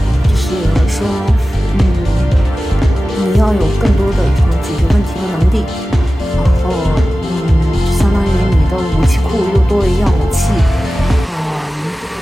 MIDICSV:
0, 0, Header, 1, 7, 480
1, 0, Start_track
1, 0, Tempo, 517241
1, 229, Time_signature, 4, 2, 24, 8
1, 10466, End_track
2, 0, Start_track
2, 0, Title_t, "Violin section"
2, 0, Program_c, 0, 48
2, 0, Note_on_c, 0, 67, 80
2, 0, Note_on_c, 0, 77, 76
2, 5712, Note_off_c, 0, 67, 0
2, 5748, Note_on_c, 0, 69, 80
2, 5750, Note_on_c, 0, 84, 93
2, 9553, Note_off_c, 0, 84, 0
2, 9585, Note_on_c, 0, 86, 88
2, 10466, Note_off_c, 0, 69, 0
2, 10466, Note_off_c, 0, 77, 0
2, 10466, Note_off_c, 0, 86, 0
2, 10466, End_track
3, 0, Start_track
3, 0, Title_t, "Soft synth lead"
3, 0, Program_c, 1, 80
3, 1667, Note_on_c, 1, 65, 93
3, 1905, Note_on_c, 1, 74, 107
3, 1919, Note_off_c, 1, 65, 0
3, 2149, Note_on_c, 1, 72, 115
3, 2163, Note_off_c, 1, 74, 0
3, 2391, Note_on_c, 1, 70, 101
3, 2405, Note_off_c, 1, 72, 0
3, 2637, Note_on_c, 1, 67, 98
3, 2651, Note_off_c, 1, 70, 0
3, 2868, Note_off_c, 1, 67, 0
3, 2873, Note_on_c, 1, 70, 95
3, 3119, Note_on_c, 1, 67, 93
3, 3133, Note_off_c, 1, 70, 0
3, 3834, Note_off_c, 1, 67, 0
3, 5504, Note_on_c, 1, 65, 94
3, 5613, Note_off_c, 1, 65, 0
3, 5750, Note_on_c, 1, 74, 116
3, 5985, Note_on_c, 1, 72, 112
3, 5999, Note_off_c, 1, 74, 0
3, 6224, Note_on_c, 1, 70, 100
3, 6238, Note_off_c, 1, 72, 0
3, 6467, Note_off_c, 1, 70, 0
3, 6470, Note_on_c, 1, 69, 95
3, 6693, Note_off_c, 1, 69, 0
3, 6707, Note_on_c, 1, 67, 94
3, 6931, Note_off_c, 1, 67, 0
3, 6947, Note_on_c, 1, 65, 94
3, 7631, Note_off_c, 1, 65, 0
3, 9349, Note_on_c, 1, 69, 92
3, 9588, Note_on_c, 1, 77, 109
3, 9602, Note_off_c, 1, 69, 0
3, 9824, Note_off_c, 1, 77, 0
3, 9830, Note_on_c, 1, 76, 119
3, 10053, Note_off_c, 1, 76, 0
3, 10066, Note_on_c, 1, 74, 99
3, 10291, Note_off_c, 1, 74, 0
3, 10309, Note_on_c, 1, 69, 90
3, 10466, Note_off_c, 1, 69, 0
3, 10466, End_track
4, 0, Start_track
4, 0, Title_t, "Analog polysynth"
4, 0, Program_c, 2, 90
4, 0, Note_on_c, 2, 55, 79
4, 0, Note_on_c, 2, 58, 73
4, 0, Note_on_c, 2, 62, 72
4, 0, Note_on_c, 2, 65, 72
4, 0, Note_on_c, 2, 70, 88
4, 203, Note_off_c, 2, 55, 0
4, 205, Note_off_c, 2, 58, 0
4, 206, Note_off_c, 2, 62, 0
4, 207, Note_off_c, 2, 65, 0
4, 209, Note_off_c, 2, 70, 0
4, 223, Note_on_c, 2, 55, 90
4, 230, Note_on_c, 2, 58, 85
4, 235, Note_on_c, 2, 62, 85
4, 237, Note_on_c, 2, 65, 84
4, 242, Note_on_c, 2, 69, 97
4, 920, Note_off_c, 2, 55, 0
4, 923, Note_off_c, 2, 58, 0
4, 926, Note_off_c, 2, 62, 0
4, 927, Note_off_c, 2, 65, 0
4, 929, Note_off_c, 2, 69, 0
4, 942, Note_on_c, 2, 55, 76
4, 945, Note_on_c, 2, 58, 72
4, 949, Note_on_c, 2, 62, 72
4, 956, Note_on_c, 2, 65, 67
4, 957, Note_on_c, 2, 69, 82
4, 1639, Note_off_c, 2, 55, 0
4, 1641, Note_off_c, 2, 58, 0
4, 1643, Note_off_c, 2, 62, 0
4, 1646, Note_off_c, 2, 65, 0
4, 1647, Note_off_c, 2, 69, 0
4, 1664, Note_on_c, 2, 55, 78
4, 1667, Note_on_c, 2, 58, 74
4, 1670, Note_on_c, 2, 62, 76
4, 1672, Note_on_c, 2, 70, 88
4, 1673, Note_on_c, 2, 65, 74
4, 2120, Note_off_c, 2, 55, 0
4, 2122, Note_off_c, 2, 58, 0
4, 2123, Note_off_c, 2, 62, 0
4, 2124, Note_off_c, 2, 70, 0
4, 2125, Note_off_c, 2, 65, 0
4, 2144, Note_on_c, 2, 55, 95
4, 2148, Note_on_c, 2, 58, 85
4, 2154, Note_on_c, 2, 62, 86
4, 2155, Note_on_c, 2, 65, 83
4, 2161, Note_on_c, 2, 69, 103
4, 2840, Note_off_c, 2, 55, 0
4, 2842, Note_off_c, 2, 58, 0
4, 2845, Note_off_c, 2, 62, 0
4, 2846, Note_off_c, 2, 65, 0
4, 2849, Note_off_c, 2, 69, 0
4, 2861, Note_on_c, 2, 55, 75
4, 2868, Note_on_c, 2, 58, 72
4, 2869, Note_on_c, 2, 62, 69
4, 2873, Note_on_c, 2, 65, 70
4, 2881, Note_on_c, 2, 69, 81
4, 3559, Note_off_c, 2, 55, 0
4, 3562, Note_off_c, 2, 58, 0
4, 3563, Note_off_c, 2, 62, 0
4, 3565, Note_off_c, 2, 65, 0
4, 3569, Note_off_c, 2, 69, 0
4, 3581, Note_on_c, 2, 55, 77
4, 3584, Note_on_c, 2, 58, 75
4, 3587, Note_on_c, 2, 62, 72
4, 3587, Note_on_c, 2, 65, 73
4, 3591, Note_on_c, 2, 70, 88
4, 4039, Note_off_c, 2, 55, 0
4, 4041, Note_off_c, 2, 58, 0
4, 4042, Note_off_c, 2, 62, 0
4, 4042, Note_off_c, 2, 65, 0
4, 4044, Note_off_c, 2, 70, 0
4, 4061, Note_on_c, 2, 55, 91
4, 4063, Note_on_c, 2, 58, 89
4, 4071, Note_on_c, 2, 62, 83
4, 4074, Note_on_c, 2, 65, 86
4, 4080, Note_on_c, 2, 69, 105
4, 4759, Note_off_c, 2, 55, 0
4, 4760, Note_off_c, 2, 58, 0
4, 4764, Note_off_c, 2, 62, 0
4, 4765, Note_off_c, 2, 65, 0
4, 4769, Note_off_c, 2, 69, 0
4, 4777, Note_on_c, 2, 55, 74
4, 4781, Note_on_c, 2, 58, 69
4, 4784, Note_on_c, 2, 62, 67
4, 4789, Note_on_c, 2, 65, 68
4, 4796, Note_on_c, 2, 69, 83
4, 5477, Note_off_c, 2, 55, 0
4, 5479, Note_off_c, 2, 58, 0
4, 5480, Note_off_c, 2, 62, 0
4, 5483, Note_off_c, 2, 65, 0
4, 5486, Note_off_c, 2, 69, 0
4, 5748, Note_on_c, 2, 53, 88
4, 5749, Note_on_c, 2, 57, 78
4, 5752, Note_on_c, 2, 60, 79
4, 5754, Note_on_c, 2, 65, 78
4, 5756, Note_on_c, 2, 69, 97
4, 5962, Note_off_c, 2, 53, 0
4, 5963, Note_off_c, 2, 57, 0
4, 5964, Note_off_c, 2, 60, 0
4, 5966, Note_off_c, 2, 65, 0
4, 5966, Note_off_c, 2, 69, 0
4, 5979, Note_on_c, 2, 53, 94
4, 5987, Note_on_c, 2, 57, 85
4, 5989, Note_on_c, 2, 60, 83
4, 5994, Note_on_c, 2, 65, 83
4, 5998, Note_on_c, 2, 69, 103
4, 6678, Note_off_c, 2, 53, 0
4, 6682, Note_off_c, 2, 57, 0
4, 6683, Note_off_c, 2, 60, 0
4, 6686, Note_off_c, 2, 65, 0
4, 6688, Note_off_c, 2, 69, 0
4, 6702, Note_on_c, 2, 53, 77
4, 6709, Note_on_c, 2, 57, 68
4, 6713, Note_on_c, 2, 60, 69
4, 6717, Note_on_c, 2, 65, 65
4, 6722, Note_on_c, 2, 69, 86
4, 7399, Note_off_c, 2, 53, 0
4, 7403, Note_off_c, 2, 57, 0
4, 7405, Note_off_c, 2, 60, 0
4, 7407, Note_off_c, 2, 65, 0
4, 7409, Note_off_c, 2, 69, 0
4, 7424, Note_on_c, 2, 53, 77
4, 7425, Note_on_c, 2, 57, 75
4, 7429, Note_on_c, 2, 60, 72
4, 7433, Note_on_c, 2, 65, 72
4, 7435, Note_on_c, 2, 72, 88
4, 7881, Note_off_c, 2, 53, 0
4, 7881, Note_off_c, 2, 57, 0
4, 7883, Note_off_c, 2, 60, 0
4, 7885, Note_off_c, 2, 65, 0
4, 7886, Note_off_c, 2, 72, 0
4, 7905, Note_on_c, 2, 53, 94
4, 7908, Note_on_c, 2, 57, 86
4, 7913, Note_on_c, 2, 60, 86
4, 7918, Note_on_c, 2, 65, 86
4, 7923, Note_on_c, 2, 69, 98
4, 8601, Note_off_c, 2, 53, 0
4, 8602, Note_off_c, 2, 57, 0
4, 8605, Note_off_c, 2, 60, 0
4, 8607, Note_off_c, 2, 65, 0
4, 8610, Note_off_c, 2, 69, 0
4, 8628, Note_on_c, 2, 53, 78
4, 8633, Note_on_c, 2, 57, 68
4, 8635, Note_on_c, 2, 60, 69
4, 8641, Note_on_c, 2, 65, 67
4, 8645, Note_on_c, 2, 69, 82
4, 9322, Note_off_c, 2, 53, 0
4, 9325, Note_off_c, 2, 57, 0
4, 9326, Note_off_c, 2, 60, 0
4, 9329, Note_off_c, 2, 65, 0
4, 9331, Note_off_c, 2, 69, 0
4, 9352, Note_on_c, 2, 53, 80
4, 9352, Note_on_c, 2, 57, 71
4, 9356, Note_on_c, 2, 60, 73
4, 9356, Note_on_c, 2, 65, 70
4, 9360, Note_on_c, 2, 72, 85
4, 9804, Note_off_c, 2, 53, 0
4, 9805, Note_off_c, 2, 57, 0
4, 9806, Note_off_c, 2, 60, 0
4, 9807, Note_off_c, 2, 65, 0
4, 9808, Note_off_c, 2, 72, 0
4, 9819, Note_on_c, 2, 53, 91
4, 9825, Note_on_c, 2, 57, 87
4, 9830, Note_on_c, 2, 60, 81
4, 9833, Note_on_c, 2, 65, 83
4, 9838, Note_on_c, 2, 69, 101
4, 10466, Note_off_c, 2, 53, 0
4, 10466, Note_off_c, 2, 57, 0
4, 10466, Note_off_c, 2, 60, 0
4, 10466, Note_off_c, 2, 65, 0
4, 10466, Note_off_c, 2, 69, 0
4, 10466, End_track
5, 0, Start_track
5, 0, Title_t, "Fingered electric bass"
5, 0, Program_c, 3, 33
5, 0, Note_on_c, 3, 31, 100
5, 118, Note_off_c, 3, 31, 0
5, 118, Note_on_c, 3, 36, 90
5, 197, Note_off_c, 3, 36, 0
5, 234, Note_on_c, 3, 31, 96
5, 324, Note_off_c, 3, 31, 0
5, 601, Note_on_c, 3, 31, 95
5, 678, Note_off_c, 3, 31, 0
5, 1430, Note_on_c, 3, 31, 85
5, 1859, Note_off_c, 3, 31, 0
5, 1910, Note_on_c, 3, 31, 104
5, 2037, Note_off_c, 3, 31, 0
5, 2037, Note_on_c, 3, 36, 91
5, 2116, Note_off_c, 3, 36, 0
5, 2152, Note_on_c, 3, 31, 94
5, 2243, Note_off_c, 3, 31, 0
5, 2520, Note_on_c, 3, 31, 100
5, 2597, Note_off_c, 3, 31, 0
5, 3347, Note_on_c, 3, 31, 88
5, 3777, Note_off_c, 3, 31, 0
5, 3828, Note_on_c, 3, 31, 104
5, 3960, Note_off_c, 3, 31, 0
5, 3960, Note_on_c, 3, 36, 89
5, 4037, Note_off_c, 3, 36, 0
5, 4441, Note_on_c, 3, 31, 94
5, 4518, Note_off_c, 3, 31, 0
5, 5880, Note_on_c, 3, 29, 86
5, 5957, Note_off_c, 3, 29, 0
5, 5991, Note_on_c, 3, 29, 94
5, 6082, Note_off_c, 3, 29, 0
5, 6360, Note_on_c, 3, 29, 99
5, 6438, Note_off_c, 3, 29, 0
5, 7189, Note_on_c, 3, 29, 91
5, 7618, Note_off_c, 3, 29, 0
5, 7670, Note_on_c, 3, 29, 99
5, 7800, Note_off_c, 3, 29, 0
5, 7800, Note_on_c, 3, 33, 90
5, 7878, Note_off_c, 3, 33, 0
5, 7912, Note_on_c, 3, 29, 94
5, 8003, Note_off_c, 3, 29, 0
5, 8280, Note_on_c, 3, 29, 93
5, 8358, Note_off_c, 3, 29, 0
5, 9109, Note_on_c, 3, 29, 89
5, 9538, Note_off_c, 3, 29, 0
5, 9587, Note_on_c, 3, 29, 102
5, 9714, Note_off_c, 3, 29, 0
5, 9714, Note_on_c, 3, 33, 89
5, 9795, Note_off_c, 3, 33, 0
5, 9829, Note_on_c, 3, 29, 98
5, 9922, Note_off_c, 3, 29, 0
5, 10197, Note_on_c, 3, 29, 100
5, 10276, Note_off_c, 3, 29, 0
5, 10466, End_track
6, 0, Start_track
6, 0, Title_t, "Muted fingered electric bass strokes"
6, 5749, Note_on_c, 9, 29, 42
6, 5841, Note_off_c, 9, 29, 0
6, 10466, End_track
7, 0, Start_track
7, 0, Title_t, "Drums"
7, 125, Note_on_c, 9, 42, 57
7, 218, Note_off_c, 9, 42, 0
7, 226, Note_on_c, 9, 42, 84
7, 232, Note_on_c, 9, 36, 120
7, 319, Note_off_c, 9, 42, 0
7, 325, Note_off_c, 9, 36, 0
7, 357, Note_on_c, 9, 42, 54
7, 449, Note_off_c, 9, 42, 0
7, 457, Note_on_c, 9, 46, 113
7, 550, Note_off_c, 9, 46, 0
7, 600, Note_on_c, 9, 42, 56
7, 693, Note_off_c, 9, 42, 0
7, 699, Note_on_c, 9, 42, 71
7, 705, Note_on_c, 9, 38, 124
7, 712, Note_on_c, 9, 36, 122
7, 792, Note_off_c, 9, 42, 0
7, 798, Note_off_c, 9, 38, 0
7, 805, Note_off_c, 9, 36, 0
7, 835, Note_on_c, 9, 42, 60
7, 928, Note_off_c, 9, 42, 0
7, 942, Note_on_c, 9, 46, 112
7, 1035, Note_off_c, 9, 46, 0
7, 1075, Note_on_c, 9, 42, 55
7, 1168, Note_off_c, 9, 42, 0
7, 1183, Note_on_c, 9, 42, 75
7, 1191, Note_on_c, 9, 36, 126
7, 1276, Note_off_c, 9, 42, 0
7, 1284, Note_off_c, 9, 36, 0
7, 1319, Note_on_c, 9, 42, 50
7, 1412, Note_off_c, 9, 42, 0
7, 1420, Note_on_c, 9, 46, 101
7, 1513, Note_off_c, 9, 46, 0
7, 1566, Note_on_c, 9, 42, 50
7, 1659, Note_off_c, 9, 42, 0
7, 1661, Note_on_c, 9, 42, 78
7, 1667, Note_on_c, 9, 38, 125
7, 1671, Note_on_c, 9, 36, 126
7, 1754, Note_off_c, 9, 42, 0
7, 1760, Note_off_c, 9, 38, 0
7, 1764, Note_off_c, 9, 36, 0
7, 1805, Note_on_c, 9, 42, 60
7, 1898, Note_off_c, 9, 42, 0
7, 1904, Note_on_c, 9, 46, 108
7, 1997, Note_off_c, 9, 46, 0
7, 2040, Note_on_c, 9, 42, 55
7, 2132, Note_off_c, 9, 42, 0
7, 2148, Note_on_c, 9, 42, 73
7, 2151, Note_on_c, 9, 36, 127
7, 2240, Note_off_c, 9, 42, 0
7, 2244, Note_off_c, 9, 36, 0
7, 2274, Note_on_c, 9, 42, 52
7, 2367, Note_off_c, 9, 42, 0
7, 2385, Note_on_c, 9, 46, 114
7, 2478, Note_off_c, 9, 46, 0
7, 2514, Note_on_c, 9, 42, 49
7, 2607, Note_off_c, 9, 42, 0
7, 2614, Note_on_c, 9, 38, 118
7, 2624, Note_on_c, 9, 42, 74
7, 2630, Note_on_c, 9, 36, 124
7, 2707, Note_off_c, 9, 38, 0
7, 2716, Note_off_c, 9, 42, 0
7, 2723, Note_off_c, 9, 36, 0
7, 2749, Note_on_c, 9, 42, 58
7, 2842, Note_off_c, 9, 42, 0
7, 2863, Note_on_c, 9, 46, 113
7, 2956, Note_off_c, 9, 46, 0
7, 2989, Note_on_c, 9, 42, 58
7, 3082, Note_off_c, 9, 42, 0
7, 3109, Note_on_c, 9, 36, 121
7, 3109, Note_on_c, 9, 42, 71
7, 3202, Note_off_c, 9, 36, 0
7, 3202, Note_off_c, 9, 42, 0
7, 3225, Note_on_c, 9, 42, 59
7, 3318, Note_off_c, 9, 42, 0
7, 3344, Note_on_c, 9, 46, 112
7, 3436, Note_off_c, 9, 46, 0
7, 3474, Note_on_c, 9, 42, 50
7, 3567, Note_off_c, 9, 42, 0
7, 3574, Note_on_c, 9, 38, 121
7, 3584, Note_on_c, 9, 42, 79
7, 3590, Note_on_c, 9, 36, 121
7, 3667, Note_off_c, 9, 38, 0
7, 3677, Note_off_c, 9, 42, 0
7, 3683, Note_off_c, 9, 36, 0
7, 3707, Note_on_c, 9, 42, 55
7, 3800, Note_off_c, 9, 42, 0
7, 3821, Note_on_c, 9, 46, 106
7, 3914, Note_off_c, 9, 46, 0
7, 3954, Note_on_c, 9, 42, 55
7, 4047, Note_off_c, 9, 42, 0
7, 4060, Note_on_c, 9, 42, 64
7, 4069, Note_on_c, 9, 36, 127
7, 4153, Note_off_c, 9, 42, 0
7, 4162, Note_off_c, 9, 36, 0
7, 4190, Note_on_c, 9, 42, 56
7, 4283, Note_off_c, 9, 42, 0
7, 4300, Note_on_c, 9, 46, 107
7, 4392, Note_off_c, 9, 46, 0
7, 4438, Note_on_c, 9, 42, 58
7, 4440, Note_on_c, 9, 36, 62
7, 4531, Note_off_c, 9, 42, 0
7, 4533, Note_off_c, 9, 36, 0
7, 4549, Note_on_c, 9, 38, 118
7, 4550, Note_on_c, 9, 36, 121
7, 4552, Note_on_c, 9, 42, 80
7, 4641, Note_off_c, 9, 38, 0
7, 4643, Note_off_c, 9, 36, 0
7, 4645, Note_off_c, 9, 42, 0
7, 4679, Note_on_c, 9, 42, 58
7, 4771, Note_off_c, 9, 42, 0
7, 4784, Note_on_c, 9, 46, 105
7, 4877, Note_off_c, 9, 46, 0
7, 4916, Note_on_c, 9, 42, 57
7, 5009, Note_off_c, 9, 42, 0
7, 5016, Note_on_c, 9, 42, 68
7, 5029, Note_on_c, 9, 36, 123
7, 5109, Note_off_c, 9, 42, 0
7, 5122, Note_off_c, 9, 36, 0
7, 5155, Note_on_c, 9, 42, 52
7, 5247, Note_off_c, 9, 42, 0
7, 5268, Note_on_c, 9, 46, 118
7, 5361, Note_off_c, 9, 46, 0
7, 5399, Note_on_c, 9, 42, 57
7, 5492, Note_off_c, 9, 42, 0
7, 5500, Note_on_c, 9, 38, 118
7, 5501, Note_on_c, 9, 42, 73
7, 5509, Note_on_c, 9, 36, 121
7, 5592, Note_off_c, 9, 38, 0
7, 5594, Note_off_c, 9, 42, 0
7, 5602, Note_off_c, 9, 36, 0
7, 5637, Note_on_c, 9, 42, 56
7, 5730, Note_off_c, 9, 42, 0
7, 5749, Note_on_c, 9, 46, 102
7, 5842, Note_off_c, 9, 46, 0
7, 5872, Note_on_c, 9, 42, 53
7, 5965, Note_off_c, 9, 42, 0
7, 5989, Note_on_c, 9, 42, 76
7, 5991, Note_on_c, 9, 36, 118
7, 6082, Note_off_c, 9, 42, 0
7, 6084, Note_off_c, 9, 36, 0
7, 6115, Note_on_c, 9, 42, 55
7, 6208, Note_off_c, 9, 42, 0
7, 6220, Note_on_c, 9, 46, 110
7, 6313, Note_off_c, 9, 46, 0
7, 6356, Note_on_c, 9, 42, 53
7, 6449, Note_off_c, 9, 42, 0
7, 6469, Note_on_c, 9, 38, 104
7, 6470, Note_on_c, 9, 42, 73
7, 6471, Note_on_c, 9, 36, 120
7, 6562, Note_off_c, 9, 38, 0
7, 6562, Note_off_c, 9, 42, 0
7, 6564, Note_off_c, 9, 36, 0
7, 6601, Note_on_c, 9, 42, 48
7, 6694, Note_off_c, 9, 42, 0
7, 6706, Note_on_c, 9, 46, 113
7, 6799, Note_off_c, 9, 46, 0
7, 6840, Note_on_c, 9, 42, 60
7, 6933, Note_off_c, 9, 42, 0
7, 6941, Note_on_c, 9, 42, 76
7, 6952, Note_on_c, 9, 36, 110
7, 7034, Note_off_c, 9, 42, 0
7, 7045, Note_off_c, 9, 36, 0
7, 7073, Note_on_c, 9, 42, 58
7, 7166, Note_off_c, 9, 42, 0
7, 7177, Note_on_c, 9, 46, 120
7, 7269, Note_off_c, 9, 46, 0
7, 7312, Note_on_c, 9, 42, 55
7, 7405, Note_off_c, 9, 42, 0
7, 7421, Note_on_c, 9, 42, 80
7, 7428, Note_on_c, 9, 38, 120
7, 7432, Note_on_c, 9, 36, 123
7, 7514, Note_off_c, 9, 42, 0
7, 7520, Note_off_c, 9, 38, 0
7, 7525, Note_off_c, 9, 36, 0
7, 7561, Note_on_c, 9, 42, 54
7, 7654, Note_off_c, 9, 42, 0
7, 7664, Note_on_c, 9, 46, 105
7, 7757, Note_off_c, 9, 46, 0
7, 7796, Note_on_c, 9, 42, 54
7, 7889, Note_off_c, 9, 42, 0
7, 7906, Note_on_c, 9, 42, 73
7, 7912, Note_on_c, 9, 36, 117
7, 7999, Note_off_c, 9, 42, 0
7, 8005, Note_off_c, 9, 36, 0
7, 8034, Note_on_c, 9, 42, 50
7, 8127, Note_off_c, 9, 42, 0
7, 8150, Note_on_c, 9, 46, 101
7, 8242, Note_off_c, 9, 46, 0
7, 8277, Note_on_c, 9, 42, 54
7, 8370, Note_off_c, 9, 42, 0
7, 8379, Note_on_c, 9, 38, 108
7, 8391, Note_on_c, 9, 36, 117
7, 8391, Note_on_c, 9, 42, 77
7, 8472, Note_off_c, 9, 38, 0
7, 8483, Note_off_c, 9, 42, 0
7, 8484, Note_off_c, 9, 36, 0
7, 8520, Note_on_c, 9, 42, 55
7, 8613, Note_off_c, 9, 42, 0
7, 8624, Note_on_c, 9, 46, 111
7, 8717, Note_off_c, 9, 46, 0
7, 8758, Note_on_c, 9, 42, 58
7, 8851, Note_off_c, 9, 42, 0
7, 8864, Note_on_c, 9, 42, 70
7, 8870, Note_on_c, 9, 36, 111
7, 8957, Note_off_c, 9, 42, 0
7, 8962, Note_off_c, 9, 36, 0
7, 8999, Note_on_c, 9, 42, 57
7, 9092, Note_off_c, 9, 42, 0
7, 9099, Note_on_c, 9, 46, 103
7, 9192, Note_off_c, 9, 46, 0
7, 9237, Note_on_c, 9, 42, 55
7, 9329, Note_off_c, 9, 42, 0
7, 9339, Note_on_c, 9, 38, 127
7, 9344, Note_on_c, 9, 42, 83
7, 9349, Note_on_c, 9, 36, 122
7, 9432, Note_off_c, 9, 38, 0
7, 9436, Note_off_c, 9, 42, 0
7, 9442, Note_off_c, 9, 36, 0
7, 9476, Note_on_c, 9, 42, 59
7, 9569, Note_off_c, 9, 42, 0
7, 9584, Note_on_c, 9, 46, 99
7, 9676, Note_off_c, 9, 46, 0
7, 9712, Note_on_c, 9, 42, 51
7, 9804, Note_off_c, 9, 42, 0
7, 9824, Note_on_c, 9, 42, 86
7, 9829, Note_on_c, 9, 36, 117
7, 9917, Note_off_c, 9, 42, 0
7, 9922, Note_off_c, 9, 36, 0
7, 9955, Note_on_c, 9, 42, 60
7, 10048, Note_off_c, 9, 42, 0
7, 10066, Note_on_c, 9, 46, 102
7, 10158, Note_off_c, 9, 46, 0
7, 10194, Note_on_c, 9, 42, 56
7, 10287, Note_off_c, 9, 42, 0
7, 10302, Note_on_c, 9, 38, 100
7, 10308, Note_on_c, 9, 42, 82
7, 10309, Note_on_c, 9, 36, 115
7, 10395, Note_off_c, 9, 38, 0
7, 10401, Note_off_c, 9, 36, 0
7, 10401, Note_off_c, 9, 42, 0
7, 10466, End_track
0, 0, End_of_file